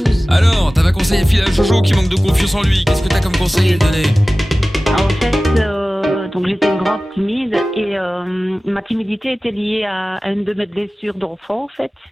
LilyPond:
<<
  \new Staff \with { instrumentName = "Synth pluck" } { \time 4/4 \key f \minor \tempo 4 = 128 <f' g' aes' c''>4. r8. <f' g' aes' c''>8. r16 <f' g' aes' c''>16 <f' g' bes' ees''>8~ | <f' g' bes' ees''>8 r16 <f' g' bes' ees''>4 r16 <f' g' bes' ees''>16 r16 <f' g' bes' ees''>4 r8 | <ees' aes' c'' ees''>4. r8. <ees' aes' c'' ees''>8. r16 <ees' aes' c'' ees''>16 <ees' g' bes' ees''>8~ | <ees' g' bes' ees''>8 r16 <ees' g' bes' ees''>4 r16 <ees' g' bes' ees''>16 r16 <ees' g' bes' ees''>4 r8 |
<f' g' aes' c''>1~ | <f' g' aes' c''>1 | }
  \new Staff \with { instrumentName = "Analog synth bass" } { \clef bass \time 4/4 \key f \minor f,,8 f,16 f,16 f,,8 f,8 f,,16 f,,16 f,8 f,,8 g,8~ | g,8 g,16 g,16 g,,8 g,8 g,,16 g,,16 g,8 g,,8 g,8 | aes,,8 aes,16 aes,16 aes,,8 aes,8 aes,,16 aes,,16 aes,8 aes,,8 ees,8 | r1 |
r1 | r1 | }
  \new DrumStaff \with { instrumentName = "Drums" } \drummode { \time 4/4 <bd sn>4 sn8 bd8 sn8 bd8 sn4 | <hh bd sn>16 hh16 hh16 <hh bd>16 <hh sn>16 hh16 <hh bd>16 hh16 <hh bd sn>16 hh16 <hh bd sn>16 hh16 <hh sn>16 hh16 <hh sn>16 hh16 | <hh bd sn>16 hh16 <hh sn>16 hh16 <hh sn>16 <hh sn>16 <hh bd sn>16 <hh sn>16 <hh sn>16 <hh sn>16 <hh bd sn>16 <hh sn>16 <hh sn>16 <hh sn>16 hh16 hh16 | r4 r4 r4 r4 |
r4 r4 r4 r4 | r4 r4 r4 r4 | }
>>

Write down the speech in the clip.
Alors, t'avais un conseil à filer à Jojo qui manque de confiance en lui. Qu'est-ce que t'as comme conseil à lui donner? En fait, euh, donc j'étais une grande timide et euh, ma timidité était liée à, à une de mes blessures d'enfant, en fait.